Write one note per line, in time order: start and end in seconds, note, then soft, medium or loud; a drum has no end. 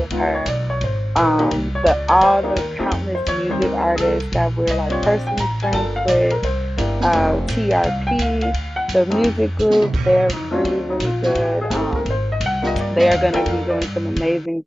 0.10 0.45 C#2 medium
0.10 0.64 G#3 soft
0.10 0.64 B3 soft
0.10 0.64 D#4 soft
0.10 0.65 F4 medium
0.10 kick soft
0.10 ride medium
0.35 0.46 C#5 medium
0.45 0.80 B1 medium
0.45 0.69 D5 medium
0.45 kick soft
0.45 hi-hat pedal medium
0.45 ride medium
0.70 0.82 C#5 medium
0.81 1.15 G#1 medium
0.81 1.15 C5 medium
0.81 kick soft
0.81 ride medium
1.16 1.50 A#1 medium
1.16 1.39 B4 medium
1.16 kick soft
1.16 hi-hat pedal medium
1.16 ride medium
1.38 1.50 A#3 medium
1.38 1.50 D4 medium
1.38 1.50 D#4 medium
1.38 1.51 G4 medium
1.38 ride soft
1.51 1.85 C2 medium
1.51 kick soft
1.51 ride medium
1.75 1.87 C#5 medium
1.86 2.20 C#2 medium
1.86 2.09 D5 medium
1.86 kick soft
1.86 hi-hat pedal soft
1.86 ride medium
2.08 2.22 C#5 medium
2.08 ride soft
2.21 2.55 D2 medium
2.21 2.55 C5 medium
2.21 kick soft
2.21 ride medium
2.43 2.55 A#3 medium
2.43 2.55 D4 medium
2.43 2.56 D#4 medium
2.43 2.56 G4 medium
2.56 2.77 D#2 medium
2.56 2.79 A#4 medium
2.56 kick soft
2.56 hi-hat pedal medium
2.56 ride medium
2.79 2.90 A3 medium
2.79 2.91 C4 medium
2.79 2.91 D#4 medium
2.79 2.91 G4 medium
2.79 muted upright bass stroke soft
2.91 3.26 F2 medium
2.91 kick soft
2.91 ride medium
3.15 3.27 C5 medium
3.26 3.61 D#2 medium
3.26 3.49 C#5 medium
3.26 kick soft
3.26 hi-hat pedal soft
3.26 ride medium
3.49 3.95 G3 medium
3.49 3.95 C4 medium
3.49 3.95 D#4 soft
3.49 3.95 G4 medium
3.49 3.63 C5 medium
3.62 3.96 D2 medium
3.62 3.95 A#4 medium
3.62 kick soft
3.62 ride medium
3.96 4.31 C2 medium
3.96 3.98 G#4 medium
3.96 kick soft
3.96 hi-hat pedal soft
3.96 ride medium
4.00 4.13 A4 medium
4.20 ride soft
4.32 4.66 A#1 medium
4.32 kick soft
4.32 ride medium
4.67 5.01 C2 medium
4.67 4.91 D#5 medium
4.67 kick soft
4.67 hi-hat pedal medium
4.67 ride medium
4.90 5.35 C4 medium
4.90 5.35 D4 medium
4.90 5.36 F4 medium
4.90 5.36 G4 medium
4.90 5.03 C#5 medium
4.90 ride soft
5.02 5.36 A#1 medium
5.02 5.25 D5 medium
5.02 kick soft
5.02 ride medium
5.27 5.38 G5 medium
5.37 5.71 A1 medium
5.37 5.61 A#5 medium
5.37 kick soft
5.37 hi-hat pedal soft
5.37 ride medium
5.60 5.74 G#5 medium
5.60 ride soft
5.72 6.07 G1 medium
5.72 6.25 A#3 soft
5.72 6.26 D4 soft
5.72 6.26 F4 soft
5.72 6.26 A4 medium
5.72 5.95 A5 medium
5.72 kick soft
5.72 ride medium
5.96 6.08 F5 medium
6.07 6.42 A#1 medium
6.07 6.30 D5 medium
6.07 kick soft
6.07 hi-hat pedal medium
6.07 ride medium
6.30 6.43 A#4 medium
6.30 ride soft
6.42 6.77 C2 medium
6.42 6.97 C5 medium
6.42 kick soft
6.42 ride medium
6.77 7.12 G1 medium
6.77 6.98 A#3 medium
6.77 6.98 D4 medium
6.77 6.99 E4 medium
6.77 6.99 G4 medium
6.77 kick soft
6.77 hi-hat pedal medium
6.77 ride medium
7.01 snare soft
7.13 7.47 F1 medium
7.13 8.11 A3 medium
7.13 8.11 C4 medium
7.13 8.12 D4 soft
7.13 8.12 G4 medium
7.13 kick soft
7.13 ride medium
7.48 7.82 A1 medium
7.48 kick soft
7.48 hi-hat pedal medium
7.48 ride medium
7.71 ride soft
7.83 8.17 C2 medium
7.83 8.07 F5 medium
7.83 kick soft
7.83 ride medium
8.07 8.19 G5 medium
8.18 8.53 C#2 medium
8.18 8.41 F5 medium
8.18 kick soft
8.18 hi-hat pedal medium
8.18 ride medium
8.41 8.74 F5 medium
8.41 ride soft
8.53 8.88 D2 medium
8.53 kick soft
8.53 ride medium
8.76 8.84 F#5 medium
8.88 9.23 F#2 medium
8.88 kick soft
8.88 hi-hat pedal medium
8.88 ride medium
9.10 9.22 A3 medium
9.10 9.23 C4 medium
9.10 9.23 D#4 medium
9.10 9.23 G4 medium
9.10 ride soft
9.24 9.58 F2 medium
9.24 kick soft
9.24 ride medium
9.59 9.93 C3 medium
9.59 hi-hat pedal medium
9.70 snare soft
9.82 mid tom medium
9.94 10.28 A#2 medium
9.94 kick medium
9.94 crash medium
10.29 10.63 F2 medium
10.29 kick soft
10.29 hi-hat pedal medium
10.29 ride medium
10.33 10.53 D#4 medium
10.51 10.97 A3 medium
10.51 10.97 C4 medium
10.51 10.65 C#4 medium
10.51 10.67 D4 medium
10.51 10.98 F4 medium
10.64 10.99 D2 medium
10.64 kick soft
10.64 ride medium
10.68 10.88 D4 medium
10.90 11.01 D#4 medium
11.00 11.34 A#1 medium
11.00 kick soft
11.00 hi-hat pedal medium
11.00 ride medium
11.05 11.24 F4 medium
11.22 11.37 F#4 medium
11.22 snare soft
11.35 11.69 A1 medium
11.35 kick soft
11.35 ride medium
11.41 11.60 G4 medium
11.61 11.72 G#4 medium
11.70 11.91 G1 medium
11.70 12.05 A3 medium
11.70 12.06 C4 medium
11.70 12.06 D#4 soft
11.70 12.06 G4 medium
11.70 kick soft
11.70 hi-hat pedal medium
11.70 ride medium
11.76 11.95 A4 medium
11.92 12.07 A#4 medium
11.92 muted upright bass stroke soft
11.92 kick soft
12.05 12.40 G#1 medium
12.05 kick soft
12.05 ride soft
12.10 12.30 C5 medium
12.32 12.42 D#5 medium
12.40 12.75 C2 medium
12.40 kick soft
12.40 hi-hat pedal medium
12.40 ride medium
12.46 12.65 F#5 medium
12.62 13.08 A#3 medium
12.62 13.09 D4 medium
12.62 13.09 F4 medium
12.62 13.09 G4 medium
12.62 snare soft
12.67 12.78 D#5 medium
12.75 13.10 G2 medium
12.75 12.78 C#5 soft
12.75 kick soft
12.75 ride medium
12.81 13.00 D5 medium
12.99 13.12 D#5 medium
12.99 snare soft
13.11 13.32 D#2 medium
13.11 kick soft
13.11 hi-hat pedal medium
13.11 ride medium
13.15 13.35 F5 medium
13.33 13.78 A#3 medium
13.33 13.79 D4 medium
13.33 13.79 F4 medium
13.33 13.79 A4 medium
13.33 13.47 G5 medium
13.33 muted upright bass stroke soft
13.33 ride soft
13.46 13.80 F2 medium
13.46 13.69 F5 medium
13.46 kick soft
13.46 ride medium
13.70 13.77 D5 medium
13.81 14.15 G2 medium
13.81 kick soft
13.81 hi-hat pedal medium
13.81 ride medium
14.16 14.46 D3 medium
14.16 kick soft
14.16 ride medium